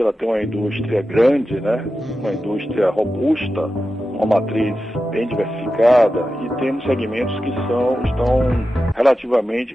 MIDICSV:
0, 0, Header, 1, 4, 480
1, 0, Start_track
1, 0, Tempo, 476190
1, 424, Time_signature, 4, 2, 24, 8
1, 8993, End_track
2, 0, Start_track
2, 0, Title_t, "Grand piano"
2, 0, Program_c, 0, 0
2, 424, Note_on_c, 0, 64, 69
2, 424, Note_on_c, 0, 69, 70
2, 425, Note_on_c, 0, 45, 76
2, 425, Note_on_c, 0, 60, 68
2, 425, Note_on_c, 0, 67, 72
2, 425, Note_on_c, 0, 76, 84
2, 761, Note_off_c, 0, 64, 0
2, 762, Note_off_c, 0, 45, 0
2, 762, Note_off_c, 0, 60, 0
2, 762, Note_off_c, 0, 67, 0
2, 762, Note_off_c, 0, 69, 0
2, 762, Note_off_c, 0, 76, 0
2, 792, Note_on_c, 0, 45, 87
2, 792, Note_on_c, 0, 60, 79
2, 793, Note_on_c, 0, 64, 78
2, 793, Note_on_c, 0, 67, 78
2, 793, Note_on_c, 0, 69, 78
2, 793, Note_on_c, 0, 76, 95
2, 910, Note_off_c, 0, 45, 0
2, 910, Note_off_c, 0, 60, 0
2, 910, Note_off_c, 0, 64, 0
2, 910, Note_off_c, 0, 67, 0
2, 910, Note_off_c, 0, 69, 0
2, 910, Note_off_c, 0, 76, 0
2, 1144, Note_on_c, 0, 52, 77
2, 1144, Note_on_c, 0, 62, 71
2, 1144, Note_on_c, 0, 64, 74
2, 1144, Note_on_c, 0, 67, 74
2, 1144, Note_on_c, 0, 71, 74
2, 1144, Note_on_c, 0, 76, 86
2, 1277, Note_off_c, 0, 52, 0
2, 1277, Note_off_c, 0, 62, 0
2, 1277, Note_off_c, 0, 64, 0
2, 1277, Note_off_c, 0, 67, 0
2, 1277, Note_off_c, 0, 71, 0
2, 1277, Note_off_c, 0, 76, 0
2, 1511, Note_on_c, 0, 52, 74
2, 1511, Note_on_c, 0, 62, 71
2, 1511, Note_on_c, 0, 64, 69
2, 1511, Note_on_c, 0, 67, 69
2, 1511, Note_on_c, 0, 76, 84
2, 1512, Note_on_c, 0, 71, 66
2, 1837, Note_off_c, 0, 52, 0
2, 1837, Note_off_c, 0, 62, 0
2, 1837, Note_off_c, 0, 64, 0
2, 1837, Note_off_c, 0, 67, 0
2, 1837, Note_off_c, 0, 71, 0
2, 1837, Note_off_c, 0, 76, 0
2, 1863, Note_on_c, 0, 50, 87
2, 1863, Note_on_c, 0, 76, 97
2, 1864, Note_on_c, 0, 62, 78
2, 1864, Note_on_c, 0, 64, 77
2, 1864, Note_on_c, 0, 67, 80
2, 1864, Note_on_c, 0, 71, 78
2, 1996, Note_off_c, 0, 50, 0
2, 1997, Note_off_c, 0, 62, 0
2, 1997, Note_off_c, 0, 64, 0
2, 1997, Note_off_c, 0, 67, 0
2, 1997, Note_off_c, 0, 71, 0
2, 1997, Note_off_c, 0, 76, 0
2, 2104, Note_on_c, 0, 50, 69
2, 2104, Note_on_c, 0, 60, 64
2, 2104, Note_on_c, 0, 64, 65
2, 2104, Note_on_c, 0, 66, 63
2, 2104, Note_on_c, 0, 71, 60
2, 2104, Note_on_c, 0, 74, 75
2, 2317, Note_off_c, 0, 50, 0
2, 2317, Note_off_c, 0, 60, 0
2, 2317, Note_off_c, 0, 64, 0
2, 2317, Note_off_c, 0, 66, 0
2, 2317, Note_off_c, 0, 71, 0
2, 2317, Note_off_c, 0, 74, 0
2, 2344, Note_on_c, 0, 50, 79
2, 2344, Note_on_c, 0, 60, 69
2, 2344, Note_on_c, 0, 64, 68
2, 2344, Note_on_c, 0, 66, 70
2, 2344, Note_on_c, 0, 71, 70
2, 2344, Note_on_c, 0, 74, 85
2, 2681, Note_off_c, 0, 60, 0
2, 2681, Note_off_c, 0, 64, 0
2, 2681, Note_off_c, 0, 66, 0
2, 2681, Note_off_c, 0, 71, 0
2, 2681, Note_off_c, 0, 74, 0
2, 2682, Note_off_c, 0, 50, 0
2, 2711, Note_on_c, 0, 50, 88
2, 2711, Note_on_c, 0, 60, 83
2, 2711, Note_on_c, 0, 66, 80
2, 2712, Note_on_c, 0, 64, 81
2, 2712, Note_on_c, 0, 71, 80
2, 2712, Note_on_c, 0, 74, 94
2, 2829, Note_off_c, 0, 50, 0
2, 2829, Note_off_c, 0, 60, 0
2, 2829, Note_off_c, 0, 64, 0
2, 2829, Note_off_c, 0, 66, 0
2, 2829, Note_off_c, 0, 71, 0
2, 2829, Note_off_c, 0, 74, 0
2, 3064, Note_on_c, 0, 43, 80
2, 3064, Note_on_c, 0, 59, 74
2, 3064, Note_on_c, 0, 62, 77
2, 3064, Note_on_c, 0, 66, 76
2, 3064, Note_on_c, 0, 67, 76
2, 3064, Note_on_c, 0, 74, 89
2, 3197, Note_off_c, 0, 43, 0
2, 3197, Note_off_c, 0, 59, 0
2, 3197, Note_off_c, 0, 62, 0
2, 3197, Note_off_c, 0, 66, 0
2, 3197, Note_off_c, 0, 67, 0
2, 3197, Note_off_c, 0, 74, 0
2, 3432, Note_on_c, 0, 43, 75
2, 3432, Note_on_c, 0, 59, 69
2, 3432, Note_on_c, 0, 62, 71
2, 3432, Note_on_c, 0, 66, 72
2, 3432, Note_on_c, 0, 67, 68
2, 3432, Note_on_c, 0, 74, 83
2, 3757, Note_off_c, 0, 43, 0
2, 3757, Note_off_c, 0, 59, 0
2, 3757, Note_off_c, 0, 62, 0
2, 3757, Note_off_c, 0, 66, 0
2, 3757, Note_off_c, 0, 67, 0
2, 3757, Note_off_c, 0, 74, 0
2, 3783, Note_on_c, 0, 43, 88
2, 3783, Note_on_c, 0, 59, 79
2, 3783, Note_on_c, 0, 62, 81
2, 3783, Note_on_c, 0, 66, 79
2, 3783, Note_on_c, 0, 67, 79
2, 3783, Note_on_c, 0, 74, 95
2, 3916, Note_off_c, 0, 43, 0
2, 3916, Note_off_c, 0, 59, 0
2, 3916, Note_off_c, 0, 62, 0
2, 3916, Note_off_c, 0, 66, 0
2, 3916, Note_off_c, 0, 67, 0
2, 3916, Note_off_c, 0, 74, 0
2, 4024, Note_on_c, 0, 59, 70
2, 4024, Note_on_c, 0, 62, 64
2, 4024, Note_on_c, 0, 66, 66
2, 4024, Note_on_c, 0, 67, 65
2, 4024, Note_on_c, 0, 74, 74
2, 4237, Note_off_c, 0, 59, 0
2, 4237, Note_off_c, 0, 62, 0
2, 4237, Note_off_c, 0, 66, 0
2, 4237, Note_off_c, 0, 67, 0
2, 4237, Note_off_c, 0, 74, 0
2, 4263, Note_on_c, 0, 60, 72
2, 4264, Note_on_c, 0, 45, 75
2, 4264, Note_on_c, 0, 64, 69
2, 4264, Note_on_c, 0, 67, 72
2, 4264, Note_on_c, 0, 69, 72
2, 4264, Note_on_c, 0, 76, 88
2, 4601, Note_off_c, 0, 45, 0
2, 4601, Note_off_c, 0, 60, 0
2, 4601, Note_off_c, 0, 64, 0
2, 4601, Note_off_c, 0, 67, 0
2, 4601, Note_off_c, 0, 69, 0
2, 4601, Note_off_c, 0, 76, 0
2, 4631, Note_on_c, 0, 60, 81
2, 4631, Note_on_c, 0, 67, 83
2, 4631, Note_on_c, 0, 69, 80
2, 4631, Note_on_c, 0, 76, 95
2, 4632, Note_on_c, 0, 45, 86
2, 4632, Note_on_c, 0, 64, 79
2, 4749, Note_off_c, 0, 45, 0
2, 4749, Note_off_c, 0, 60, 0
2, 4749, Note_off_c, 0, 64, 0
2, 4749, Note_off_c, 0, 67, 0
2, 4749, Note_off_c, 0, 69, 0
2, 4749, Note_off_c, 0, 76, 0
2, 4983, Note_on_c, 0, 62, 75
2, 4984, Note_on_c, 0, 52, 85
2, 4984, Note_on_c, 0, 64, 73
2, 4984, Note_on_c, 0, 67, 75
2, 4984, Note_on_c, 0, 71, 75
2, 4984, Note_on_c, 0, 76, 92
2, 5117, Note_off_c, 0, 52, 0
2, 5117, Note_off_c, 0, 62, 0
2, 5117, Note_off_c, 0, 64, 0
2, 5117, Note_off_c, 0, 67, 0
2, 5117, Note_off_c, 0, 71, 0
2, 5117, Note_off_c, 0, 76, 0
2, 5352, Note_on_c, 0, 52, 78
2, 5352, Note_on_c, 0, 62, 70
2, 5352, Note_on_c, 0, 64, 72
2, 5352, Note_on_c, 0, 67, 71
2, 5352, Note_on_c, 0, 71, 70
2, 5352, Note_on_c, 0, 76, 84
2, 5677, Note_off_c, 0, 52, 0
2, 5677, Note_off_c, 0, 62, 0
2, 5677, Note_off_c, 0, 64, 0
2, 5677, Note_off_c, 0, 67, 0
2, 5677, Note_off_c, 0, 71, 0
2, 5677, Note_off_c, 0, 76, 0
2, 5705, Note_on_c, 0, 50, 85
2, 5705, Note_on_c, 0, 62, 80
2, 5705, Note_on_c, 0, 64, 81
2, 5705, Note_on_c, 0, 67, 82
2, 5705, Note_on_c, 0, 71, 83
2, 5705, Note_on_c, 0, 76, 97
2, 5837, Note_off_c, 0, 50, 0
2, 5837, Note_off_c, 0, 62, 0
2, 5837, Note_off_c, 0, 64, 0
2, 5837, Note_off_c, 0, 67, 0
2, 5837, Note_off_c, 0, 71, 0
2, 5837, Note_off_c, 0, 76, 0
2, 5945, Note_on_c, 0, 50, 70
2, 5945, Note_on_c, 0, 60, 63
2, 5945, Note_on_c, 0, 64, 66
2, 5945, Note_on_c, 0, 66, 65
2, 5945, Note_on_c, 0, 71, 64
2, 5945, Note_on_c, 0, 74, 76
2, 6158, Note_off_c, 0, 50, 0
2, 6158, Note_off_c, 0, 60, 0
2, 6158, Note_off_c, 0, 64, 0
2, 6158, Note_off_c, 0, 66, 0
2, 6158, Note_off_c, 0, 71, 0
2, 6158, Note_off_c, 0, 74, 0
2, 6185, Note_on_c, 0, 50, 79
2, 6185, Note_on_c, 0, 60, 70
2, 6185, Note_on_c, 0, 64, 73
2, 6185, Note_on_c, 0, 66, 71
2, 6185, Note_on_c, 0, 71, 73
2, 6185, Note_on_c, 0, 74, 85
2, 6522, Note_off_c, 0, 50, 0
2, 6522, Note_off_c, 0, 60, 0
2, 6522, Note_off_c, 0, 64, 0
2, 6522, Note_off_c, 0, 66, 0
2, 6522, Note_off_c, 0, 71, 0
2, 6522, Note_off_c, 0, 74, 0
2, 6552, Note_on_c, 0, 50, 90
2, 6552, Note_on_c, 0, 74, 96
2, 6553, Note_on_c, 0, 60, 80
2, 6553, Note_on_c, 0, 64, 83
2, 6553, Note_on_c, 0, 66, 78
2, 6553, Note_on_c, 0, 71, 80
2, 6670, Note_off_c, 0, 50, 0
2, 6670, Note_off_c, 0, 60, 0
2, 6670, Note_off_c, 0, 64, 0
2, 6670, Note_off_c, 0, 66, 0
2, 6670, Note_off_c, 0, 71, 0
2, 6670, Note_off_c, 0, 74, 0
2, 6904, Note_on_c, 0, 43, 79
2, 6904, Note_on_c, 0, 59, 74
2, 6904, Note_on_c, 0, 62, 76
2, 6904, Note_on_c, 0, 66, 72
2, 6904, Note_on_c, 0, 67, 76
2, 6904, Note_on_c, 0, 74, 88
2, 7037, Note_off_c, 0, 43, 0
2, 7037, Note_off_c, 0, 59, 0
2, 7037, Note_off_c, 0, 62, 0
2, 7037, Note_off_c, 0, 66, 0
2, 7037, Note_off_c, 0, 67, 0
2, 7037, Note_off_c, 0, 74, 0
2, 7272, Note_on_c, 0, 43, 76
2, 7272, Note_on_c, 0, 59, 71
2, 7272, Note_on_c, 0, 62, 69
2, 7272, Note_on_c, 0, 66, 71
2, 7272, Note_on_c, 0, 67, 71
2, 7272, Note_on_c, 0, 74, 85
2, 7597, Note_off_c, 0, 43, 0
2, 7597, Note_off_c, 0, 59, 0
2, 7597, Note_off_c, 0, 62, 0
2, 7597, Note_off_c, 0, 66, 0
2, 7597, Note_off_c, 0, 67, 0
2, 7597, Note_off_c, 0, 74, 0
2, 7624, Note_on_c, 0, 43, 87
2, 7624, Note_on_c, 0, 59, 78
2, 7624, Note_on_c, 0, 62, 83
2, 7624, Note_on_c, 0, 66, 79
2, 7624, Note_on_c, 0, 67, 82
2, 7624, Note_on_c, 0, 74, 96
2, 7757, Note_off_c, 0, 43, 0
2, 7757, Note_off_c, 0, 59, 0
2, 7757, Note_off_c, 0, 62, 0
2, 7757, Note_off_c, 0, 66, 0
2, 7757, Note_off_c, 0, 67, 0
2, 7757, Note_off_c, 0, 74, 0
2, 7864, Note_on_c, 0, 59, 70
2, 7864, Note_on_c, 0, 62, 63
2, 7864, Note_on_c, 0, 66, 63
2, 7864, Note_on_c, 0, 67, 63
2, 7864, Note_on_c, 0, 74, 76
2, 8077, Note_off_c, 0, 59, 0
2, 8077, Note_off_c, 0, 62, 0
2, 8077, Note_off_c, 0, 66, 0
2, 8077, Note_off_c, 0, 67, 0
2, 8077, Note_off_c, 0, 74, 0
2, 8103, Note_on_c, 0, 76, 85
2, 8104, Note_on_c, 0, 45, 75
2, 8104, Note_on_c, 0, 60, 70
2, 8104, Note_on_c, 0, 64, 69
2, 8104, Note_on_c, 0, 67, 70
2, 8104, Note_on_c, 0, 69, 72
2, 8441, Note_off_c, 0, 45, 0
2, 8441, Note_off_c, 0, 60, 0
2, 8441, Note_off_c, 0, 64, 0
2, 8441, Note_off_c, 0, 67, 0
2, 8441, Note_off_c, 0, 69, 0
2, 8441, Note_off_c, 0, 76, 0
2, 8471, Note_on_c, 0, 67, 85
2, 8472, Note_on_c, 0, 45, 92
2, 8472, Note_on_c, 0, 60, 85
2, 8472, Note_on_c, 0, 64, 79
2, 8472, Note_on_c, 0, 69, 81
2, 8472, Note_on_c, 0, 76, 100
2, 8589, Note_off_c, 0, 45, 0
2, 8589, Note_off_c, 0, 60, 0
2, 8589, Note_off_c, 0, 64, 0
2, 8589, Note_off_c, 0, 67, 0
2, 8589, Note_off_c, 0, 69, 0
2, 8589, Note_off_c, 0, 76, 0
2, 8824, Note_on_c, 0, 52, 80
2, 8824, Note_on_c, 0, 62, 78
2, 8824, Note_on_c, 0, 64, 72
2, 8824, Note_on_c, 0, 67, 73
2, 8824, Note_on_c, 0, 71, 76
2, 8824, Note_on_c, 0, 76, 90
2, 8957, Note_off_c, 0, 52, 0
2, 8957, Note_off_c, 0, 62, 0
2, 8957, Note_off_c, 0, 64, 0
2, 8957, Note_off_c, 0, 67, 0
2, 8957, Note_off_c, 0, 71, 0
2, 8957, Note_off_c, 0, 76, 0
2, 8993, End_track
3, 0, Start_track
3, 0, Title_t, "FM bass"
3, 0, Program_c, 1, 39
3, 8105, Note_on_c, 1, 33, 95
3, 8447, Note_off_c, 1, 33, 0
3, 8472, Note_on_c, 1, 33, 90
3, 8802, Note_off_c, 1, 33, 0
3, 8824, Note_on_c, 1, 40, 94
3, 8993, Note_off_c, 1, 40, 0
3, 8993, End_track
4, 0, Start_track
4, 0, Title_t, "Drums"
4, 424, Note_on_c, 9, 42, 78
4, 525, Note_off_c, 9, 42, 0
4, 664, Note_on_c, 9, 38, 45
4, 664, Note_on_c, 9, 42, 59
4, 664, Note_on_c, 9, 46, 97
4, 765, Note_off_c, 9, 38, 0
4, 765, Note_off_c, 9, 42, 0
4, 765, Note_off_c, 9, 46, 0
4, 904, Note_on_c, 9, 38, 109
4, 904, Note_on_c, 9, 42, 79
4, 1005, Note_off_c, 9, 38, 0
4, 1005, Note_off_c, 9, 42, 0
4, 1143, Note_on_c, 9, 46, 96
4, 1144, Note_off_c, 9, 46, 0
4, 1144, Note_on_c, 9, 46, 74
4, 1245, Note_off_c, 9, 46, 0
4, 1384, Note_on_c, 9, 42, 79
4, 1484, Note_off_c, 9, 42, 0
4, 1512, Note_on_c, 9, 38, 44
4, 1613, Note_off_c, 9, 38, 0
4, 1624, Note_on_c, 9, 42, 62
4, 1624, Note_on_c, 9, 46, 98
4, 1724, Note_off_c, 9, 42, 0
4, 1724, Note_off_c, 9, 46, 0
4, 1863, Note_on_c, 9, 38, 106
4, 1863, Note_on_c, 9, 42, 79
4, 1964, Note_off_c, 9, 38, 0
4, 1964, Note_off_c, 9, 42, 0
4, 2103, Note_on_c, 9, 46, 96
4, 2104, Note_on_c, 9, 38, 44
4, 2104, Note_on_c, 9, 42, 63
4, 2204, Note_off_c, 9, 46, 0
4, 2205, Note_off_c, 9, 38, 0
4, 2205, Note_off_c, 9, 42, 0
4, 2232, Note_on_c, 9, 38, 40
4, 2333, Note_off_c, 9, 38, 0
4, 2344, Note_on_c, 9, 42, 76
4, 2445, Note_off_c, 9, 42, 0
4, 2472, Note_on_c, 9, 38, 45
4, 2573, Note_off_c, 9, 38, 0
4, 2583, Note_on_c, 9, 46, 99
4, 2584, Note_on_c, 9, 38, 38
4, 2584, Note_on_c, 9, 42, 62
4, 2684, Note_off_c, 9, 46, 0
4, 2685, Note_off_c, 9, 38, 0
4, 2685, Note_off_c, 9, 42, 0
4, 2824, Note_on_c, 9, 38, 107
4, 2824, Note_on_c, 9, 42, 82
4, 2925, Note_off_c, 9, 38, 0
4, 2925, Note_off_c, 9, 42, 0
4, 3064, Note_on_c, 9, 42, 61
4, 3064, Note_on_c, 9, 46, 98
4, 3164, Note_off_c, 9, 46, 0
4, 3165, Note_off_c, 9, 42, 0
4, 3192, Note_on_c, 9, 42, 41
4, 3293, Note_off_c, 9, 42, 0
4, 3304, Note_on_c, 9, 42, 80
4, 3405, Note_off_c, 9, 42, 0
4, 3544, Note_on_c, 9, 42, 61
4, 3544, Note_on_c, 9, 46, 101
4, 3645, Note_off_c, 9, 42, 0
4, 3645, Note_off_c, 9, 46, 0
4, 3672, Note_on_c, 9, 42, 41
4, 3773, Note_off_c, 9, 42, 0
4, 3784, Note_on_c, 9, 38, 106
4, 3784, Note_on_c, 9, 42, 84
4, 3885, Note_off_c, 9, 38, 0
4, 3885, Note_off_c, 9, 42, 0
4, 3913, Note_on_c, 9, 42, 40
4, 4013, Note_off_c, 9, 42, 0
4, 4024, Note_on_c, 9, 46, 101
4, 4025, Note_on_c, 9, 42, 62
4, 4125, Note_off_c, 9, 46, 0
4, 4126, Note_off_c, 9, 42, 0
4, 4152, Note_on_c, 9, 38, 35
4, 4253, Note_off_c, 9, 38, 0
4, 4264, Note_on_c, 9, 42, 77
4, 4365, Note_off_c, 9, 42, 0
4, 4504, Note_on_c, 9, 38, 44
4, 4504, Note_on_c, 9, 42, 61
4, 4504, Note_on_c, 9, 46, 101
4, 4605, Note_off_c, 9, 38, 0
4, 4605, Note_off_c, 9, 42, 0
4, 4605, Note_off_c, 9, 46, 0
4, 4744, Note_on_c, 9, 38, 105
4, 4744, Note_on_c, 9, 42, 84
4, 4845, Note_off_c, 9, 38, 0
4, 4845, Note_off_c, 9, 42, 0
4, 4984, Note_on_c, 9, 46, 77
4, 5085, Note_off_c, 9, 46, 0
4, 5224, Note_on_c, 9, 42, 82
4, 5325, Note_off_c, 9, 42, 0
4, 5352, Note_on_c, 9, 38, 45
4, 5453, Note_off_c, 9, 38, 0
4, 5464, Note_on_c, 9, 42, 64
4, 5464, Note_on_c, 9, 46, 105
4, 5565, Note_off_c, 9, 42, 0
4, 5565, Note_off_c, 9, 46, 0
4, 5705, Note_on_c, 9, 38, 112
4, 5705, Note_on_c, 9, 42, 86
4, 5805, Note_off_c, 9, 38, 0
4, 5805, Note_off_c, 9, 42, 0
4, 5944, Note_on_c, 9, 46, 101
4, 5945, Note_on_c, 9, 38, 44
4, 5945, Note_on_c, 9, 42, 64
4, 6045, Note_off_c, 9, 46, 0
4, 6046, Note_off_c, 9, 38, 0
4, 6046, Note_off_c, 9, 42, 0
4, 6073, Note_on_c, 9, 38, 41
4, 6174, Note_off_c, 9, 38, 0
4, 6185, Note_on_c, 9, 42, 77
4, 6286, Note_off_c, 9, 42, 0
4, 6313, Note_on_c, 9, 38, 46
4, 6414, Note_off_c, 9, 38, 0
4, 6424, Note_on_c, 9, 46, 97
4, 6425, Note_on_c, 9, 38, 41
4, 6425, Note_on_c, 9, 42, 62
4, 6525, Note_off_c, 9, 46, 0
4, 6526, Note_off_c, 9, 38, 0
4, 6526, Note_off_c, 9, 42, 0
4, 6665, Note_on_c, 9, 38, 112
4, 6665, Note_on_c, 9, 42, 81
4, 6766, Note_off_c, 9, 38, 0
4, 6766, Note_off_c, 9, 42, 0
4, 6904, Note_on_c, 9, 46, 105
4, 6905, Note_on_c, 9, 42, 64
4, 7005, Note_off_c, 9, 46, 0
4, 7006, Note_off_c, 9, 42, 0
4, 7033, Note_on_c, 9, 42, 40
4, 7134, Note_off_c, 9, 42, 0
4, 7145, Note_on_c, 9, 42, 81
4, 7246, Note_off_c, 9, 42, 0
4, 7385, Note_on_c, 9, 42, 62
4, 7385, Note_on_c, 9, 46, 102
4, 7485, Note_off_c, 9, 46, 0
4, 7486, Note_off_c, 9, 42, 0
4, 7513, Note_on_c, 9, 42, 42
4, 7614, Note_off_c, 9, 42, 0
4, 7625, Note_on_c, 9, 38, 107
4, 7625, Note_on_c, 9, 42, 84
4, 7725, Note_off_c, 9, 38, 0
4, 7725, Note_off_c, 9, 42, 0
4, 7753, Note_on_c, 9, 42, 41
4, 7854, Note_off_c, 9, 42, 0
4, 7864, Note_on_c, 9, 46, 101
4, 7865, Note_on_c, 9, 42, 63
4, 7965, Note_off_c, 9, 46, 0
4, 7966, Note_off_c, 9, 42, 0
4, 7993, Note_on_c, 9, 38, 38
4, 8094, Note_off_c, 9, 38, 0
4, 8105, Note_on_c, 9, 36, 107
4, 8105, Note_on_c, 9, 42, 81
4, 8109, Note_on_c, 9, 54, 49
4, 8205, Note_off_c, 9, 36, 0
4, 8206, Note_off_c, 9, 42, 0
4, 8210, Note_off_c, 9, 54, 0
4, 8230, Note_on_c, 9, 54, 24
4, 8331, Note_off_c, 9, 54, 0
4, 8344, Note_on_c, 9, 46, 98
4, 8345, Note_on_c, 9, 38, 47
4, 8345, Note_on_c, 9, 42, 61
4, 8346, Note_on_c, 9, 54, 96
4, 8445, Note_off_c, 9, 46, 0
4, 8446, Note_off_c, 9, 38, 0
4, 8446, Note_off_c, 9, 42, 0
4, 8446, Note_off_c, 9, 54, 0
4, 8468, Note_on_c, 9, 54, 33
4, 8569, Note_off_c, 9, 54, 0
4, 8577, Note_on_c, 9, 54, 43
4, 8580, Note_on_c, 9, 39, 104
4, 8584, Note_on_c, 9, 36, 112
4, 8584, Note_on_c, 9, 38, 109
4, 8584, Note_on_c, 9, 42, 83
4, 8678, Note_off_c, 9, 54, 0
4, 8681, Note_off_c, 9, 39, 0
4, 8685, Note_off_c, 9, 36, 0
4, 8685, Note_off_c, 9, 38, 0
4, 8685, Note_off_c, 9, 42, 0
4, 8712, Note_on_c, 9, 54, 24
4, 8813, Note_off_c, 9, 54, 0
4, 8825, Note_on_c, 9, 37, 81
4, 8825, Note_on_c, 9, 46, 73
4, 8825, Note_on_c, 9, 54, 88
4, 8925, Note_off_c, 9, 37, 0
4, 8925, Note_off_c, 9, 54, 0
4, 8926, Note_off_c, 9, 46, 0
4, 8949, Note_on_c, 9, 54, 39
4, 8952, Note_on_c, 9, 36, 55
4, 8953, Note_on_c, 9, 37, 79
4, 8993, Note_off_c, 9, 36, 0
4, 8993, Note_off_c, 9, 37, 0
4, 8993, Note_off_c, 9, 54, 0
4, 8993, End_track
0, 0, End_of_file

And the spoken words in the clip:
ela tem uma indústria grande, né? Uhum. Uma indústria robusta, uma matriz bem diversificada e temos segmentos que são, estão relativamente